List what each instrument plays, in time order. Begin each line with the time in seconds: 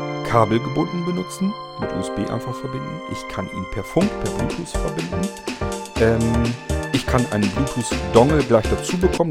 Already playing: grand piano D3 F4 A4 C5 D5, string machine C6
1.82 grand piano C4 G4 A#4 C5 D#5
4.01 analog synth bass G1, grand piano G3 F4 G4 A#4 D5, string machine A5, kick, snare, closed hi-hat
4.26 open hi-hat
4.39 analog synth bass G1, grand piano G3 F4 G4 A#4 D5, closed hi-hat
4.50 kick, snare, closed hi-hat
4.74 analog synth bass G1, grand piano G3 F4 G4 A#4 D5, open hi-hat
4.88 closed hi-hat
4.99 kick, snare, closed hi-hat
5.12 analog synth bass G1, grand piano G3 F4 G4 A#4 D5
5.23 open hi-hat
5.37 closed hi-hat
5.48 kick, snare, closed hi-hat
5.61 analog synth bass G1, grand piano G3 F4 G4 A#4 D5
5.72 open hi-hat
5.85 closed hi-hat
5.96 analog synth bass D#2, grand piano D#3 D#4 G4 A#4 D5, kick, snare, closed hi-hat
6.21 open hi-hat
6.34 analog synth bass D#2, grand piano D#3 D#4 G4 A#4 D5, closed hi-hat
6.45 kick, snare, closed hi-hat
6.69 analog synth bass D#2, grand piano D#3 D#4 G4 A#4 D5, open hi-hat
6.83 closed hi-hat
6.94 kick, snare, closed hi-hat
7.07 analog synth bass D#2, grand piano D#3 D#4 G4 A#4 D5
7.18 open hi-hat
7.32 closed hi-hat
7.43 kick, snare, closed hi-hat
7.56 analog synth bass D#2, grand piano D#4 G4 A#4 D5
7.67 open hi-hat
7.81 closed hi-hat
7.91 analog synth bass D2, grand piano D3 D4 F4 A4 C5, kick, snare, closed hi-hat
8.16 snare, open hi-hat
8.29 analog synth bass D2, grand piano D3 D4 F4 A4 C5, closed hi-hat
8.40 kick, snare, closed hi-hat
8.65 analog synth bass D2, grand piano D3 D4 F4 A4 C5, snare, open hi-hat
8.78 closed hi-hat
8.89 kick, snare, closed hi-hat
9.03 analog synth bass D2, grand piano D3 D4 F4 A4 C5
9.13 snare, open hi-hat